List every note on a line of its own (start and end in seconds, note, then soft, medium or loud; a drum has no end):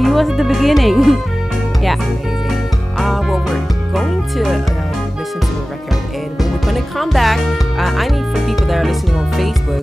0.00 0.21 A#1 medium
0.00 0.14 G#3 medium
0.00 0.24 C#4 medium
0.00 0.27 F4 medium
0.00 0.27 G#4 medium
0.00 0.24 C5 loud
0.04 0.21 G#3 loud
0.04 0.15 C#4 medium
0.04 0.21 C#4 medium
0.04 0.15 F4 medium
0.04 0.22 F4 medium
0.04 0.15 G#4 medium
0.04 0.22 G#4 loud
0.04 closed hi-hat medium
0.28 0.69 G#1 loud
0.28 0.76 F4 medium
0.28 0.33 F4 soft
0.28 0.76 G#4 medium
0.28 0.33 G#4 soft
0.28 0.77 C#5 loud
0.53 0.63 G#3 medium
0.53 0.70 G#3 medium
0.53 0.70 C#4 medium
0.53 0.64 C#4 medium
0.53 0.64 F4 medium
0.53 0.71 F4 medium
0.53 0.64 G#4 medium
0.53 0.71 G#4 loud
0.53 closed hi-hat loud
0.77 1.18 G#1 medium
0.77 1.22 F4 medium
0.77 0.82 F4 soft
0.77 0.82 G#4 soft
0.77 1.22 G#4 medium
0.77 1.26 C5 loud
0.77 kick loud
0.77 cross-stick loud
1.02 1.19 G#3 medium
1.02 1.13 G#3 loud
1.02 1.13 C#4 loud
1.02 1.19 C#4 medium
1.02 1.20 F4 medium
1.02 1.13 F4 loud
1.02 1.20 G#4 loud
1.02 1.14 G#4 loud
1.02 closed hi-hat medium
1.25 1.47 F#1 loud
1.25 2.20 C#4 medium
1.25 2.19 F#4 medium
1.25 1.74 A#4 medium
1.50 1.71 G#1 medium
1.50 1.61 A#3 medium
1.50 1.67 A#3 loud
1.50 1.68 C#4 medium
1.50 1.61 C#4 medium
1.50 1.68 F#4 medium
1.50 1.62 F#4 medium
1.50 1.68 A#4 loud
1.50 1.62 A#4 medium
1.50 closed hi-hat loud
1.75 2.16 A#1 medium
1.75 1.80 F#4 soft
1.75 1.80 A#4 soft
1.75 kick loud
1.75 cross-stick loud
1.99 2.10 A#3 medium
1.99 2.17 A#3 medium
1.99 2.17 C#4 medium
1.99 2.10 C#4 medium
1.99 2.17 F#4 medium
1.99 2.11 F#4 medium
1.99 2.10 G#4 medium
1.99 2.17 A#4 loud
1.99 2.11 A#4 medium
1.99 closed hi-hat medium
2.23 2.65 G#1 loud
2.23 2.70 C#4 medium
2.23 3.17 F#4 medium
2.23 2.29 F#4 soft
2.23 2.68 A#4 loud
2.23 2.29 A#4 soft
2.49 2.65 A#3 medium
2.49 2.59 A#3 medium
2.49 2.66 C#4 medium
2.49 2.60 C#4 medium
2.49 2.66 F#4 medium
2.49 2.60 F#4 medium
2.49 2.66 A#4 loud
2.49 2.60 A#4 medium
2.49 closed hi-hat medium
2.71 2.94 F#1 medium
2.71 3.18 F#3 medium
2.71 3.17 A#3 medium
2.71 3.20 C#4 medium
2.71 2.77 F#4 soft
2.71 2.77 A#4 soft
2.71 kick loud
2.71 cross-stick loud
2.98 3.17 C2 medium
2.98 3.14 A#3 medium
2.98 3.08 A#3 loud
2.98 3.15 C#4 medium
2.98 3.08 C#4 loud
2.98 3.15 F#4 medium
2.98 3.09 F#4 loud
2.98 3.15 A#4 loud
2.98 3.09 A#4 loud
2.98 closed hi-hat medium
3.20 3.43 C#2 loud
3.20 4.15 G#3 medium
3.20 4.15 C#4 medium
3.20 3.44 F4 loud
3.46 3.66 D#2 medium
3.46 3.57 G#3 medium
3.46 3.63 G#3 medium
3.46 3.63 C#4 medium
3.46 3.57 C#4 medium
3.46 3.64 F4 medium
3.46 3.57 F4 loud
3.46 3.69 F#4 medium
3.46 3.64 G#4 loud
3.46 3.58 G#4 loud
3.46 cross-stick medium
3.46 closed hi-hat medium
3.69 4.21 F2 medium
3.69 3.75 F4 soft
3.69 3.93 G#4 medium
3.69 3.75 G#4 soft
3.69 kick loud
3.69 cross-stick loud
3.95 4.05 G#3 medium
3.95 4.12 G#3 loud
3.95 4.12 C#4 medium
3.95 4.06 C#4 medium
3.95 4.12 F4 medium
3.95 4.06 F4 medium
3.95 4.12 G#4 loud
3.95 4.06 G#4 medium
3.95 4.17 A#4 medium
3.95 closed hi-hat medium
4.18 4.61 C#2 loud
4.18 5.13 C#4 medium
4.18 4.24 F4 soft
4.18 5.13 F4 medium
4.18 4.42 G#4 loud
4.18 4.24 G#4 soft
4.43 4.54 G#3 medium
4.43 4.61 G#3 medium
4.43 4.61 C#4 medium
4.43 4.55 C#4 medium
4.43 4.61 F4 medium
4.43 4.55 F4 medium
4.43 4.65 G#4 medium
4.43 4.62 G#4 loud
4.43 4.55 G#4 medium
4.43 closed hi-hat medium
4.66 4.89 F2 loud
4.66 4.73 F4 soft
4.66 4.73 G#4 soft
4.66 4.93 A#4 loud
4.66 kick loud
4.66 cross-stick loud
4.93 5.13 G1 medium
4.93 5.03 G#3 medium
4.93 5.09 G#3 medium
4.93 5.10 C#4 medium
4.93 5.03 C#4 medium
4.93 5.10 F4 medium
4.93 5.04 F4 medium
4.93 5.03 G#4 medium
4.93 5.10 G#4 loud
4.93 5.04 G#4 medium
4.93 closed hi-hat medium
5.15 6.10 C4 medium
5.15 5.63 D#4 medium
5.15 5.39 G#4 loud
5.41 5.58 G#1 loud
5.41 5.57 G#3 loud
5.41 5.57 C4 loud
5.41 5.58 C4 loud
5.41 5.57 D#4 loud
5.41 5.58 D#4 loud
5.41 5.65 F4 medium
5.41 5.58 G#4 loud
5.41 kick loud
5.41 snare loud
5.41 crash medium
5.65 5.89 D#4 medium
5.90 6.07 G#1 medium
5.90 6.06 G#3 loud
5.90 6.06 C4 loud
5.90 6.07 C4 medium
5.90 6.12 D#4 medium
5.90 6.06 D#4 loud
5.90 6.07 D#4 medium
5.90 6.07 G#4 loud
5.90 6.08 G#4 medium
5.90 kick loud
5.90 snare medium
6.14 7.08 F3 medium
6.14 7.08 G#3 medium
6.14 6.88 C#4 medium
6.38 6.55 C#2 loud
6.38 6.55 G#3 medium
6.38 6.55 C#4 loud
6.38 6.56 C#4 medium
6.38 6.55 F4 medium
6.38 6.56 F4 medium
6.38 6.55 G#4 loud
6.38 6.56 G#4 medium
6.38 kick loud
6.38 snare loud
6.62 6.80 C#2 loud
6.62 6.80 G#3 loud
6.62 6.80 C#4 loud
6.62 6.80 F4 loud
6.62 6.81 F4 loud
6.62 6.80 G#4 loud
6.62 6.81 G#4 loud
6.62 kick loud
6.62 snare loud
6.62 crash medium
6.90 7.11 F4 medium
7.11 7.53 D#2 loud
7.11 8.06 D#4 medium
7.11 8.06 F#4 medium
7.11 8.11 A#4 loud
7.11 kick loud
7.11 crash medium
7.36 7.53 A#3 loud
7.36 7.47 A#3 medium
7.36 7.54 D#4 medium
7.36 7.48 D#4 medium
7.36 7.54 F#4 medium
7.36 7.48 F#4 loud
7.36 7.54 A#4 loud
7.36 7.48 A#4 loud
7.36 closed hi-hat loud
7.60 8.02 C2 medium
7.60 7.65 F#4 soft
7.60 7.65 A#4 soft
7.60 kick loud
7.60 cross-stick loud
7.86 8.02 A#3 medium
7.86 7.96 A#3 medium
7.86 8.02 D#4 medium
7.86 7.96 D#4 medium
7.86 8.03 F#4 medium
7.86 7.97 F#4 medium
7.86 8.03 A#4 loud
7.86 7.97 A#4 medium
7.86 closed hi-hat medium
8.09 8.51 A#1 loud
8.09 8.90 D#4 medium
8.09 8.15 F#4 soft
8.09 8.90 G#4 loud
8.09 8.14 A#4 soft
8.09 kick loud
8.34 8.45 A#3 medium
8.34 8.51 A#3 loud
8.34 8.52 D#4 medium
8.34 8.45 D#4 medium
8.34 8.52 F#4 medium
8.34 8.46 F#4 medium
8.34 8.52 A#4 loud
8.34 8.46 A#4 medium
8.34 closed hi-hat loud
8.58 9.00 D2 medium
8.58 8.63 F#4 soft
8.58 8.63 A#4 soft
8.58 kick loud
8.58 cross-stick loud
8.82 9.00 A#3 loud
8.82 8.94 A#3 medium
8.82 9.00 D#4 medium
8.82 8.94 D#4 medium
8.82 9.00 F#4 medium
8.82 8.95 F#4 loud
8.82 9.00 A#4 loud
8.82 8.95 A#4 loud
8.82 open hi-hat soft
8.96 cross-stick medium
9.07 9.48 D#2 loud
9.07 9.32 A#3 medium
9.07 9.32 D#4 medium
9.07 9.32 F#4 medium
9.07 kick loud
9.07 hi-hat pedal medium
9.32 9.49 A#3 medium
9.32 9.43 A#3 medium
9.32 9.79 A#3 medium
9.32 9.49 D#4 medium
9.32 9.43 D#4 medium
9.32 9.79 D#4 medium
9.32 9.49 F#4 medium
9.32 9.43 F#4 loud
9.32 9.79 F#4 medium
9.32 9.49 A#4 loud
9.32 9.43 A#4 loud
9.32 cross-stick medium
9.32 closed hi-hat medium
9.56 9.79 C#2 medium
9.56 9.61 F#4 soft
9.56 9.61 A#4 soft
9.56 kick loud
9.56 cross-stick loud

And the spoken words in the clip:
He was at the beginning. That is Yeah. amazing. Uh, well, we're going to uh, listen to a record, and when we're going to come back, uh, I need for people that are listening on Facebook